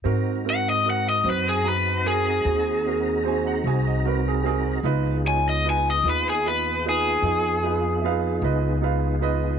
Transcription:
<<
  \new Staff \with { instrumentName = "Upright piano" } { \time 12/8 \key aes \mixolydian \tempo 4. = 50 r1 aes''16 ges''16 aes''16 ees''16 ces''16 aes'16 <g' aes'>8 | r1 <fes'' f''>8 ees''8 f''8 ees''8 | }
  \new Staff \with { instrumentName = "Overdriven electric guitar" } { \time 12/8 \key aes \mixolydian r8 ges''16 ees''16 ges''16 ees''16 ces''16 aes'16 ces''8 aes'2 r4. | r8 aes''16 ees''16 aes''16 ees''16 ces''16 aes'16 ces''8 aes'2 r4. | }
  \new Staff \with { instrumentName = "Grand piano" } { \time 12/8 \key aes \mixolydian <c' ges' bes'>8 <c' ges' bes'>8 <c' ges' bes'>8 <c' ges' c''>8 <c' ges' bes''>8 <c' ges' bes'>8 <c' ges' aes'>8 <c' ges' bes'>8 <c' ges' c''>8 <c' ges' aes'>8 <c' ges' bes'>8 <c' ges' bes'>8 | <ees' f' ces''>8 <ees' f' des''>8 <ees' f' ces''>8 <ees' f' ces''>8 <ees' f' ces''>8 <ees' f' ces''>8 <ees' f' aes'>8 <ees' f' ces''>8 <ees' f' ces''>8 <ees' f' ces''>8 <ees' f' ces''>8 <ees' f' ces''>8 | }
  \new Staff \with { instrumentName = "Tonewheel organ" } { \time 12/8 \key aes \mixolydian <c' ees' ges' bes''>1. | <ces' f' aes'>1. | }
  \new Staff \with { instrumentName = "Upright bass" } { \clef bass \time 12/8 \key aes \mixolydian aes,4. ges,4. ees,4. c,4. | des,4. ees,4. f,4. des,4. | }
>>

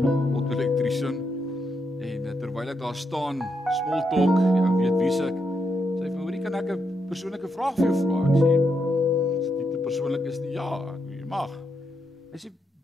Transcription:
\new Staff \with { instrumentName = "FM electric piano" } { \time 4/4 \key cis \dorian \tempo 4 = 58 << { r2. r16 gis''16 fis''16 e''16~ | e''16 r2. r8. | r1 | } \\ { <cis cis' e' b'>4. r2 r8 | <fis cis' e' a' ais'>4. r2 <fis cis' e' ais'>8 | <cis cis' e' b'>1 | } >> }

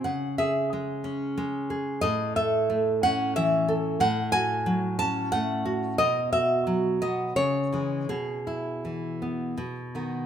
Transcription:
\new Staff \with { instrumentName = "Nylon-string guitar" } { \time 3/4 \key cis \minor \tempo 4 = 90 << { fis''8 e''4 r4. | \key e \major dis''8 e''4 fis''8 e''4 | fis''8 gis''4 a''8 fis''4 | dis''8 e''4 dis''8 cis''4 |
gis'2~ gis'8 r8 | } \\ { cis8 gis'8 gis8 cis'8 gis8 gis'8 | a,8 a'8 a8 cis'8 e8 a'8 | a,8 fis'8 fis8 cis'8 a8 fis'8 | b,8 fis'8 fis8 b8 cis8 <e gis>8 |
b,8 e'8 e8 b8 b,8 <dis b>8 | } >> }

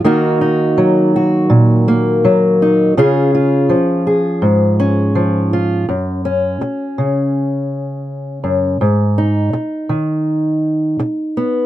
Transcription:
\new Staff \with { instrumentName = "Steel-string acoustic guitar" } { \time 4/4 \key fis \major \tempo 4 = 82 << { <ais dis' fis'>8 dis'4 fis'4 ais4 dis'8 | <cis' eis' gis'>8 eis'4 gis'4 cis'4 eis'8 | r8 cis'2.~ cis'8 | r8 dis'2. b8 | } \\ { dis4 fis4 ais,4 fis4 | cis4 eis4 gis,4 eis4 | fis,4 r8 cis2 fis,8 | gis,4 r8 dis4. r4 | } >> }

